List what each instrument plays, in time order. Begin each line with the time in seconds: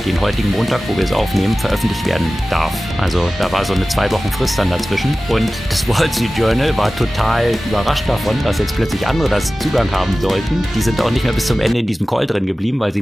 Already playing: fingered electric bass D1
0.02 distorted electric guitar D2 A2, lead electric guitar D5
0.11 distorted electric guitar D2 A2
0.16 fingered electric bass D1, distorted electric guitar D2 A2, kick
0.26 distorted electric guitar D2 A2
0.33 fingered electric bass A#1, distorted electric guitar A#2 F3, kick, open hi-hat
0.41 distorted electric guitar A#2 F3
0.47 fingered electric bass A#1, distorted electric guitar A#2 F3
0.53 distorted electric guitar A#2 F3, lead electric guitar D#5
0.63 fingered electric bass A#1, distorted electric guitar A#2 F3
0.68 distorted electric guitar A#2 F3, snare
0.77 distorted electric guitar A#2 F3, snare
0.83 fingered electric bass A#1, distorted electric guitar A#2 F3
0.89 lead electric guitar F5
0.94 distorted electric guitar A#2 F3
1.01 fingered electric bass A#1, distorted electric guitar A#2 F3, kick, open hi-hat
1.09 distorted electric guitar A#2 F3
1.16 fingered electric bass F2, distorted electric guitar A#2 F3, kick
1.21 distorted electric guitar A#2 F3, lead electric guitar G5
1.29 distorted electric guitar A#2, snare
1.33 fingered electric bass A#1, distorted electric guitar F3, snare, open hi-hat
1.39 distorted electric guitar A#2 F3
1.46 distorted electric guitar A#2 F3
1.53 fingered electric bass A#1, distorted electric guitar A#2 F3, kick
1.57 lead electric guitar A5
1.62 distorted electric guitar A#2 F3
1.70 fingered electric bass A#1, distorted electric guitar A#2 F3, lead electric guitar A#5, kick, open hi-hat
1.79 distorted electric guitar A#2 F3
1.85 fingered electric bass A#1, distorted electric guitar A#2 F3, lead electric guitar A#5
1.93 distorted electric guitar A#2 F3
2.01 fingered electric bass A#1, distorted electric guitar A#2 F3, open hi-hat
2.05 distorted electric guitar A#2, snare
2.10 distorted electric guitar F3
2.15 distorted electric guitar A#2 F3
2.21 fingered electric bass A#1, distorted electric guitar A#2 F3, lead electric guitar A5
2.31 distorted electric guitar A#2 F3
2.39 fingered electric bass A#1, distorted electric guitar A#2 F3, lead electric guitar G5, kick, open hi-hat
2.47 distorted electric guitar A#2 F3
2.54 fingered electric bass F2, distorted electric guitar A#2 F3, kick
2.62 distorted electric guitar A#2 F3
2.66 distorted electric guitar A#2, snare
2.70 fingered electric bass A#1, distorted electric guitar F3, snare
2.75 distorted electric guitar A#2 F3, lead electric guitar F5
2.84 distorted electric guitar A#2 F3
2.90 fingered electric bass G1, distorted electric guitar A#2 F3, floor tom
3.00 distorted electric guitar A#2 F3
3.07 fingered electric bass F1, distorted electric guitar F2 C3, kick, crash
3.15 distorted electric guitar F2 C3
3.23 fingered electric bass F1, distorted electric guitar F2 C3
3.28 distorted electric guitar F2 C3, lead electric guitar D#5
3.39 fingered electric bass F1, distorted electric guitar F2 C3, snare, open hi-hat
3.45 distorted electric guitar F2 C3
3.52 distorted electric guitar F2 C3, snare
3.58 fingered electric bass F1, distorted electric guitar F2 C3
3.64 lead electric guitar F5
3.69 distorted electric guitar F2 C3
3.75 fingered electric bass F1, distorted electric guitar F2 C3, kick, open hi-hat
3.84 distorted electric guitar F2 C3
3.90 fingered electric bass C2, distorted electric guitar F2 C3, kick
3.96 distorted electric guitar F2 C3, lead electric guitar G5
4.06 distorted electric guitar F2 C3
4.10 fingered electric bass F1, distorted electric guitar F2 C3, snare, open hi-hat
4.20 distorted electric guitar F2 C3
4.28 fingered electric bass F1, distorted electric guitar F2 C3, kick
4.32 distorted electric guitar F2, lead electric guitar A5
4.37 distorted electric guitar C3
4.45 fingered electric bass F1, distorted electric guitar F2 C3, kick, open hi-hat
4.49 distorted electric guitar F2 C3, lead electric guitar A#5
4.61 fingered electric bass F1, distorted electric guitar F2 C3
4.65 distorted electric guitar F2 C3, lead electric guitar A5
4.75 distorted electric guitar F2 C3
4.79 fingered electric bass F1, distorted electric guitar F2 C3, snare, open hi-hat
4.91 distorted electric guitar F2 C3
4.96 fingered electric bass F1, distorted electric guitar F2 C3
5.01 lead electric guitar G5
5.06 distorted electric guitar F2 C3
5.13 fingered electric bass F1, distorted electric guitar F2 C3, kick, open hi-hat
5.19 distorted electric guitar F2 C3, lead electric guitar F5
5.29 fingered electric bass C2, distorted electric guitar F2 C3, kick
5.37 distorted electric guitar F2 C3, snare
5.44 distorted electric guitar F2 C3, snare, open hi-hat
5.48 fingered electric bass F1
5.52 distorted electric guitar F2 C3, lead electric guitar D5
5.59 distorted electric guitar F2 C3
5.65 fingered electric bass F1, distorted electric guitar F2 C3, kick
5.75 distorted electric guitar F2 C3
5.82 fingered electric bass D#1, distorted electric guitar D#2 A#2, kick, open hi-hat
5.91 distorted electric guitar D#2 A#2
5.99 fingered electric bass D#1, distorted electric guitar D#2 A#2
6.03 distorted electric guitar A#2, lead electric guitar A5
6.08 distorted electric guitar D#2
6.14 fingered electric bass D#1, distorted electric guitar D#2 A#2, snare, open hi-hat
6.21 distorted electric guitar D#2 A#2
6.29 distorted electric guitar D#2 A#2
6.34 fingered electric bass D#1, distorted electric guitar A#2, lead electric guitar G5
6.40 distorted electric guitar D#2 A#2
6.48 fingered electric bass D#1, distorted electric guitar D#2 A#2, kick, open hi-hat
6.54 distorted electric guitar D#2
6.60 distorted electric guitar D#2 A#2
6.67 fingered electric bass A#1, distorted electric guitar A#2, kick
6.71 distorted electric guitar D#2 A#2
6.77 distorted electric guitar D#2, snare
6.83 fingered electric bass D#1, distorted electric guitar A#2, snare, open hi-hat
6.87 distorted electric guitar D#2 A#2, lead electric guitar F5
6.95 distorted electric guitar D#2 A#2
7.02 fingered electric bass D#1, distorted electric guitar D#2 A#2, lead electric guitar D#5, kick
7.10 distorted electric guitar D#2 A#2
7.19 fingered electric bass D#1, distorted electric guitar D#2 A#2, kick, open hi-hat
7.28 distorted electric guitar D#2 A#2
7.36 fingered electric bass D#1, distorted electric guitar D#2 A#2
7.43 distorted electric guitar D#2 A#2
7.49 distorted electric guitar D#2 A#2
7.53 fingered electric bass D#1, lead electric guitar D5, snare, open hi-hat
7.58 distorted electric guitar D#2 A#2
7.63 distorted electric guitar D#2, snare
7.67 fingered electric bass D#1, distorted electric guitar A#2
7.74 distorted electric guitar D#2 A#2
7.81 distorted electric guitar D#2 A#2
7.88 fingered electric bass D#1, distorted electric guitar D#2 A#2, lead electric guitar D#5, kick, open hi-hat
7.96 distorted electric guitar D#2 A#2
8.03 fingered electric bass A#1, distorted electric guitar D#2 A#2, lead electric guitar D#4, kick
8.11 distorted electric guitar D#2 A#2
8.19 fingered electric bass D#1, distorted electric guitar D#2 A#2, snare
8.25 distorted electric guitar D#2 A#2, lead electric guitar D4
8.34 distorted electric guitar D#2 A#2
8.38 fingered electric bass D#1, distorted electric guitar D#2, floor tom
8.43 distorted electric guitar A#2
8.50 distorted electric guitar D#2 A#2
8.57 fingered electric bass D1, distorted electric guitar D2, lead electric guitar A4, kick, crash
8.75 fingered electric bass D1, distorted electric guitar D2, kick, crash
8.91 fingered electric bass A#1, distorted electric guitar A#2, lead electric guitar G4, snare, crash
9.09 fingered electric bass D1, distorted electric guitar D2, lead electric guitar A4, kick, crash
9.26 fingered electric bass D1, distorted electric guitar D2, kick, crash
9.43 fingered electric bass D1, distorted electric guitar D2, lead electric guitar G4, kick, crash
9.60 fingered electric bass E1, distorted electric guitar E2, snare, crash
9.70 snare
9.78 fingered electric bass D1, distorted electric guitar D2, kick, crash
9.94 fingered electric bass D1, distorted electric guitar D2, lead electric guitar F4, kick, crash
10.12 fingered electric bass D1, distorted electric guitar D2, kick, crash
10.29 fingered electric bass A#1, distorted electric guitar A#2, lead electric guitar D#4, snare, crash
10.47 fingered electric bass D1, distorted electric guitar D2, lead electric guitar D4, kick, crash
10.64 fingered electric bass D1, distorted electric guitar D2, lead electric guitar F4, kick, crash
10.81 fingered electric bass D1, distorted electric guitar D2, lead electric guitar D#4, kick, crash
10.97 fingered electric bass E1, distorted electric guitar E2, lead electric guitar D4, snare, crash
11.08 snare
11.15 fingered electric bass D1, distorted electric guitar D2, lead electric guitar A4, kick, crash
11.33 fingered electric bass D1, distorted electric guitar D2, kick, crash
11.50 fingered electric bass D1, distorted electric guitar D2, kick, crash
11.67 fingered electric bass A#1, distorted electric guitar A#2, lead electric guitar G4, snare, crash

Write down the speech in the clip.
den heutigen Montag, wo wir es aufnehmen, veröffentlicht werden darf. Also da war so eine zwei Wochen Frist dann dazwischen. Und das Wall Street Journal war total überrascht davon, dass jetzt plötzlich andere das Zugang haben sollten. Die sind auch nicht mehr bis zum Ende in diesem Call drin geblieben, weil sie